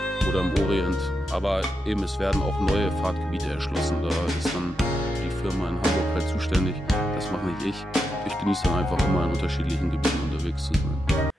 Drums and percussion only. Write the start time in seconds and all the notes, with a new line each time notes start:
0.21 kick, closed hi-hat
0.56 kick, closed hi-hat
0.92 closed hi-hat
1.28 closed hi-hat
1.63 cross-stick, closed hi-hat
1.98 closed hi-hat
2.33 kick, closed hi-hat
2.68 kick, closed hi-hat
3.05 closed hi-hat
3.40 closed hi-hat
3.75 snare
4.10 snare
4.28 snare
4.45 snare
4.79 kick, crash
5.15 closed hi-hat
5.50 closed hi-hat
5.84 snare, clap, closed hi-hat
6.20 closed hi-hat
6.54 kick, closed hi-hat
6.90 kick, closed hi-hat
7.25 closed hi-hat
7.60 closed hi-hat
7.94 snare, clap, closed hi-hat
8.29 closed hi-hat
8.64 kick, closed hi-hat
8.99 kick, closed hi-hat
9.35 closed hi-hat
9.70 closed hi-hat
10.04 snare, clap, closed hi-hat
10.39 closed hi-hat
10.74 kick, closed hi-hat
11.09 kick, closed hi-hat